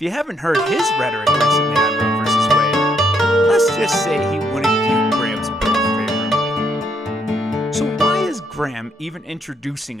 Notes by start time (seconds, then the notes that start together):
0.55 G4
0.59 F4
0.66 G4
0.79 A4
1.27 D3 D5
1.34 C#5
1.40 D5
1.52 D4 F4 A4
1.76 D4 F4 A4 C#5
2.00 A2
2.24 D4 F4 A4 D5
2.49 D3 D5
2.73 D4 F4 A4 C#5
2.98 G2 D5
3.14 C#5
3.19 G3 A#3 D4 A#4
3.44 G3 A#3 D4
3.68 D3 A4
3.92 G3 A#3 D4 G4
4.17 G2
4.41 G3 A#3 D4
4.64 A2 A4
4.88 G3 A3 C#4
5.12 C#3 G3 A3 D5
5.36 E2
5.61 G3 A3 C#4 C#5
5.65 D5
5.74 C#5
5.84 A2
6.08 G3 A3 C#4 D5
6.32 D3 D5
6.56 A3 D4 F4
6.81 A3 D4 F4
7.06 A2
7.28 A3 D4 F4
7.52 D3
7.74 A3 D4 F4
7.99 D3 A3 D4 F4 A4 D5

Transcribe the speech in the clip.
you haven't heard his rhetoric recently on Roe versus Wade, let's just say he wouldn't view Graham's bill favorably. So, why is Graham even introducing